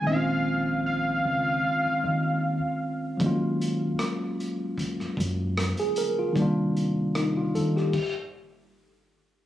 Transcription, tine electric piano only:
X:1
M:4/4
L:1/16
Q:"Swing 16ths" 1/4=76
K:Ebmix
V:1 name="Tine electric piano"
z16 | z12 z A B F- | F z3 E F =A G2 z6 z |]
V:2 name="Tine electric piano"
[E,A,CDEF]16 | [F,_G,A,B,DF]16 | [E,G,B,=DF]8 z8 |]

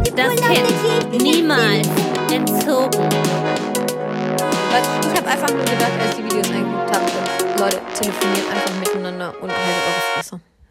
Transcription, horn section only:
X:1
M:4/4
L:1/16
Q:"Swing 16ths" 1/4=94
K:G#dor
V:1 name="Horn section"
z3 [DFGB]2 [DFGB] z6 z [DFGB] z2 | z3 [DFGB] z [DFGB] z4 z [DFGB]4- [DFGB] | z3 [CEFA]2 [CEFA] z6 z [CEFA] z2 | z3 [CEFA] z [CEFA] z4 z [CEFA]4- [CEFA] |]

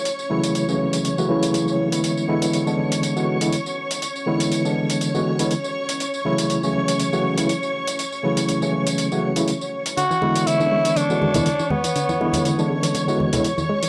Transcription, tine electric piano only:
X:1
M:4/4
L:1/16
Q:"Swing 16ths" 1/4=121
K:Emix
V:1 name="Tine electric piano" clef=bass
z2 [C,E,F,A,E]3 [C,E,F,A,C]4 [C,E,F,A,F] [C,E,F,A,E]4- [C,E,F,A,E] [D,E,G,B,E]- | [D,E,G,B,E]2 [D,E,G,B,E]3 [D,E,G,B,D]4 [D,E,G,B,F]2 [D,E,G,B,E] z4 | z2 [D,E,G,B,E]3 [D,E,G,B,D]4 [D,E,G,B,F]2 [D,E,G,B,E] z4 | z2 [C,E,F,A,E]3 [C,E,F,A,C]4 [C,E,F,A,F]2 [C,E,F,A,E] z4 |
z2 [C,E,F,A,E]3 [C,E,F,A,C]4 [C,E,F,A,F]2 [C,E,F,A,E] z4 | z2 [D,E,G,B,E]3 [D,E,G,B,D]4 [D,E,G,B,F]2 [D,E,G,B,E] z4 | z2 [D,E,G,B,E]3 [D,E,G,B,D]4 [D,E,G,B,F]2 [D,E,G,B,E] z4 |]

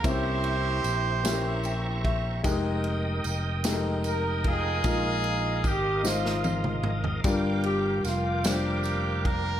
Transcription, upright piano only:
X:1
M:6/8
L:1/8
Q:3/8=50
K:Cm
V:1 name="Upright piano"
[B,_D=Ec]2 z [B,DEG]2 z | [A,EGB]2 z [A,EG=AB]2 z | [A,EFB]2 z [A,EFc]2 z | [G,DFB]2 z [G,DFc]2 z |]
V:2 name="Upright piano" clef=bass
C,3 z g =e | z6 | B,,3 z3 | G,,3 z3 |]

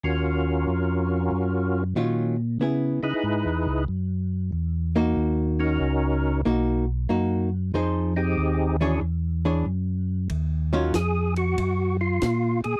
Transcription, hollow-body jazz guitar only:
X:1
M:4/4
L:1/8
Q:"Swing" 1/4=94
K:Ebm
V:1 name="Hollow-body jazz guitar"
z6 [E,G,DF] z | [C_FA] z6 [B,EG]- | [B,EG]2 z2 [^A,^D^F] z [A,DF] z | [F,EA=c] z2 [_F,=DA_d] z [=E,=D^G^c] z2 |
z [E,G,DF] z6 |]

